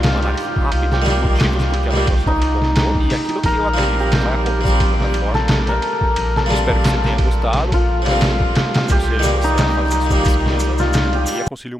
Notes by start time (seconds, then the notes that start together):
Already playing: C2 D#3 G3 A#3 D4 D#4 F4 G4
0.03 snare, ride
0.23 G4, ride
0.38 ride
0.56 kick
0.72 C2, ride
0.92 G4, snare
1.02 D#3 G3
1.06 A#3, snare, ride
1.10 D4
1.24 kick
1.40 snare, ride
1.60 snare
1.74 ride
1.91 D#3 G3 A#3, snare
1.95 D4
2.07 kick, ride
2.26 D#4, kick
2.42 ride
2.62 snare
2.76 snare, ride
2.95 kick
3.10 snare, open hi-hat
3.29 ride
3.43 A#1 A#4, kick, ride
3.74 F3 G3
3.78 C4, snare, ride
3.83 D4
3.99 G4
4.12 snare, ride
4.46 ride
4.61 F3 G3
4.65 C4, kick
4.70 D4
4.80 kick, ride
5.00 snare
5.14 ride
5.34 A4, snare
5.48 snare, ride
5.67 A#4, ride
5.82 ride
6.01 kick
6.16 A#1, ride
6.36 A4, snare
6.46 F3 G3
6.50 C4, snare, ride
6.55 D4
6.69 kick
6.84 snare, ride
7.05 snare
7.18 kick, ride
7.53 snare, ride
7.72 F4, kick, ride
8.02 F3 G3
8.06 C4, snare, ride
8.11 F4
8.21 snare, ride
8.40 kick
8.55 snare, ride
8.74 snare, ride
8.88 C2 G4, kick, ride, maracas
9.19 D#3 G3, maracas
9.24 A#3, snare, ride
9.28 D5
9.43 D#4, maracas
9.58 snare, ride, maracas
9.91 ride, maracas
10.06 D#3 G3
10.10 A#3, kick, maracas
10.15 D4
10.25 kick, ride, maracas
10.46 snare
10.59 ride, maracas
10.78 F4, snare, maracas
10.93 snare, ride, maracas
11.13 G4, ride
11.26 ride, triangle, maracas